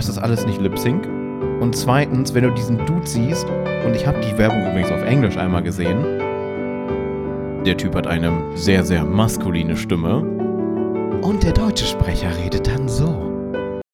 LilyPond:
<<
  \new Staff \with { instrumentName = "Grand piano" } { \time 4/4 \key g \major \tempo 4 = 87 r8 b'8 a'4 g'4. b'8 | a'8. b'16 c''16 d''16 c''8 d''8 fis''16 e''16 d''4 | r8 b'16 g'16 a'4 g'2 | a'2~ a'8. g'16 fis'16 e'16 fis'16 a'16 |
g'16 a'16 b'8 a'4 g'4. b'8 | }
  \new Staff \with { instrumentName = "Grand piano" } { \clef bass \time 4/4 \key g \major g,8 <d g b>8 <d g b>8 <d g b>8 d,8 <d g b>8 <d g b>8 <d g b>8 | d,8 <d fis d'>8 <d fis d'>8 <d fis d'>8 a,8 <d fis d'>8 <d fis d'>8 <d fis d'>8 | g,8 <d b d'>8 <d b d'>8 <d b d'>8 d,8 <d b d'>8 <d b d'>8 <d b d'>8 | d,8 <fis a d'>8 <fis a d'>8 <fis a d'>8 a,8 <fis a d'>8 <fis a d'>8 <fis a d'>8 |
g,8 <g b d'>8 <g b d'>8 <g b d'>8 d,8 <g b d'>8 <g b d'>8 <g b d'>8 | }
>>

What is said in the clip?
ist das alles nicht Lip Sync. Und zweitens, wenn du diesen Dude siehst, und ich habe die Werbung übrigens auf Englisch einmal gesehen, der Typ hat eine sehr, sehr maskuline Stimme. Und der deutsche Sprecher redet dann so.